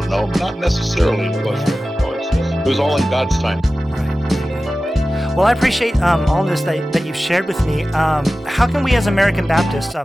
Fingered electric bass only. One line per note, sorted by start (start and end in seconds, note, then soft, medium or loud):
0.00 0.50 A1 loud
0.67 0.95 A1 medium
1.00 2.10 A2 medium
2.32 2.59 E2 medium
2.65 2.95 G2 medium
2.98 3.28 F#2 medium
3.31 3.61 E2 medium
3.64 3.92 D2 medium
3.97 4.79 D2 medium
4.96 5.78 D2 loud
5.94 6.22 D2 loud
6.27 7.37 D3 medium
7.59 8.41 A1 medium
8.58 8.85 E2 medium
8.91 9.19 A1 medium
9.24 9.94 A1 medium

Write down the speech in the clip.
no, not necessarily. It was. Yeah. You know, it was all in God's timing. Right. Very good. Well, I appreciate um, all this that, that you've shared with me. Um, how can we, as American Baptists, uh,